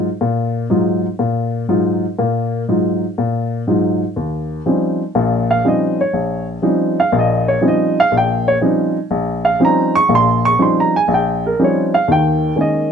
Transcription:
0.21 A#2
0.70 G#2 F#3 D#4 F4
1.19 A#2
1.69 G#2 F#3 D#4 F4
2.19 A#2 A#3
2.68 G#2 F#3 D#4 F4
3.18 A#2
3.67 G#2 F#3 D#4 F4
4.16 D#2
4.66 F3 G3 C4 C#4 D#4
5.15 A#1 A#2
5.51 F5
5.64 F3 G3 C4 C#4 D#4 D#5
6.01 C#5
6.13 A#1
6.62 F3 G3 C4 C#4 D#4
7.00 F5
7.12 A#1 A#2
7.19 D#5
7.48 C#5
7.61 F3 G3 C4 C#4 D#4
7.68 D#5
8.00 F5
8.12 A#1 A#2
8.17 G5
8.48 C#5
8.61 F3 G3 C4 C#4 D#4
9.11 A#1
9.45 F5
9.60 F3 G3 C4 C#4 D#4
9.65 A#5
9.95 C#6
10.09 A#1 A#2
10.15 C6
10.45 C#6
10.59 F3 G3 C4 C#4 D#4 C6
10.80 A#5
10.96 G#5
11.08 A#1
11.14 G5
11.46 A#4
11.59 F3 G3 C4 C#4 D#4
11.64 C#5
11.94 F5
12.08 D#2 D#3 G5
12.56 D#3 G#3 A#3 C#4
12.61 D#5

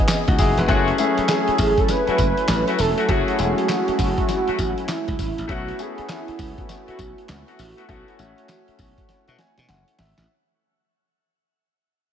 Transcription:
Already playing: E3 B3 C#4 F#4 G#4 D#5
0.08 snare, clap, closed hi-hat, tambourine
0.28 C#2 D#4 F#4, kick, closed hi-hat
0.38 F#1 E4 G#4, kick, open hi-hat, tambourine
0.58 E1 G#4 B4, closed hi-hat
0.68 F#1 F#3 A3 C#4 E4 F#4 G#4, kick, closed hi-hat
0.88 closed hi-hat
0.98 A3 C#4 E4 G#4, closed hi-hat, tambourine
1.18 muted slap bass stroke, closed hi-hat
1.28 G#4, snare, clap, closed hi-hat, tambourine
1.48 muted slap bass stroke, closed hi-hat
1.58 A1, kick, open hi-hat, tambourine
1.78 A4, kick, closed hi-hat
1.88 B4, snare, closed hi-hat, tambourine
2.07 A3 C#4 E4 F#4, muted slap bass stroke, closed hi-hat
2.18 F#1, kick, closed hi-hat, tambourine
2.37 closed hi-hat
2.48 A1, snare, clap, closed hi-hat, tambourine
2.67 A3 C#4 E4 F#4, closed hi-hat
2.79 E1 A4, open hi-hat, tambourine
2.97 A3 C#4 E4 F#4, closed hi-hat
3.08 F#1 A3 C#4 E4 F#4 G#4, kick, closed hi-hat
3.28 closed hi-hat
3.39 E1 G#3 C#4 E4 G#4, closed hi-hat, tambourine
3.45 A3
3.58 closed hi-hat
3.69 snare, clap, closed hi-hat, tambourine
3.88 muted slap bass stroke, closed hi-hat
3.99 F#1, kick, open hi-hat, tambourine
4.18 kick, closed hi-hat
4.29 snare, closed hi-hat, tambourine
4.47 A3 C#4 E4 F#4, muted slap bass stroke, closed hi-hat
4.59 A1, kick, closed hi-hat, tambourine
4.78 closed hi-hat
4.88 E4, snare, clap, closed hi-hat, tambourine
5.08 C#2, kick, closed hi-hat
5.19 G#1, kick, open hi-hat, tambourine
5.38 A1, closed hi-hat
5.48 B1 A3 B3 C#4 E4 F#4, kick, closed hi-hat
5.68 closed hi-hat
5.79 A3 C#4 E4 G#4, closed hi-hat, tambourine
5.98 muted slap bass stroke, closed hi-hat
6.09 E4, snare, clap, closed hi-hat, tambourine
6.28 muted slap bass stroke, closed hi-hat
6.39 C#2, kick, open hi-hat, tambourine
6.58 F#4, kick, closed hi-hat
6.69 snare, closed hi-hat, tambourine
6.87 A3 B3 E4 F#4, muted slap bass stroke, closed hi-hat
6.99 B1, kick, closed hi-hat, tambourine
7.18 closed hi-hat
7.29 C#2, snare, clap, closed hi-hat, tambourine
7.47 A3 B3 E4 F#4, closed hi-hat
7.59 A1, open hi-hat, tambourine
7.77 A3 B3 E4 F#4, closed hi-hat
7.88 B1 A3 B3 C#4 E4 F#4, kick, closed hi-hat
8.08 closed hi-hat
8.19 A1 A3 C#4 E4 F#4, closed hi-hat, tambourine
8.38 closed hi-hat
8.49 snare, clap, closed hi-hat, tambourine
8.68 muted slap bass stroke, closed hi-hat
8.79 B1, kick, open hi-hat, tambourine
8.98 kick, closed hi-hat
9.09 snare, closed hi-hat
9.27 B2 A3 B3 E4 F#4, closed hi-hat
9.39 G#5, snare, closed hi-hat
9.58 B2, snare, closed hi-hat
9.69 F#1 F#5, snare, closed hi-hat
9.88 closed hi-hat
9.99 G#1 E5, snare, open hi-hat
10.18 A1, snare, closed hi-hat

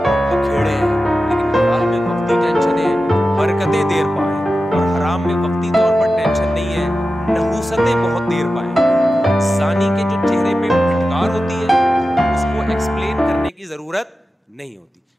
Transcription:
Already playing: F4 A4
0.05 C#2 C#5
0.31 F4
0.57 G#2
0.81 F4
1.05 D#4
1.30 F4
1.54 A#2 C5
1.80 F4
2.06 F3
2.29 F4 A#4
2.55 C#4 A4
2.84 F4
3.09 G2 A4
3.37 G4
3.65 D3 G4
3.92 G4
4.19 D4
4.46 G4
4.71 F2 A4
5.25 F3
5.74 A3 A4 E5
6.25 D2 D5
6.76 F3
7.28 A3 E4
7.77 A#2 A#4
8.27 F3
8.76 C4 D4 E5
9.24 G2 D5
9.75 G3
10.23 A#3 D4
10.70 F2 C5
11.21 A3
11.69 C4 F4 G5
12.17 D2 F5
12.68 A3
13.18 D4 E4

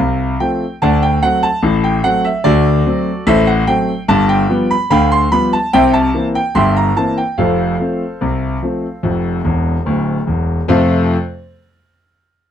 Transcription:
Already playing: F5
0.00 C2 C3
0.40 F3 A3 C4 G5
0.82 D2 D3 D5 F#5 A5
1.02 G5
1.23 F#3 A3 C4 F#5
1.43 A5
1.62 A1 A2
1.84 G5
2.04 F#3 A3 C4 F#5
2.25 E5
2.44 D2 D3 F#4 A4 D5
2.86 F#3 A3 C4
3.27 A1 A2 A4 C5 E5
3.47 F#5
3.67 F#3 A3 C4 G5
4.08 G1 G2 A5
4.29 G5
4.49 F3 G3 B3
4.71 B5
4.90 D2 D3 F5 G5 B5
5.12 C6
5.32 F3 G3 B3 B5
5.53 A5
5.73 C2 C3 C5 E5 G5
5.93 A5
6.14 E3 A#3 C4
6.35 G5
6.55 G1 G2 E5 G5 C6
6.77 A#5
6.97 E3 A#3 C4 A5
7.18 G5
7.38 F1 F2 A4 C5 F5
7.80 F3 A3 C4
8.21 C2 C3
8.62 F3 A3 C4
9.03 F1 F2
9.45 E1 E2
9.86 D1 D2
10.27 E1 E2
10.68 F2 C3 A3 C4 F4 A4

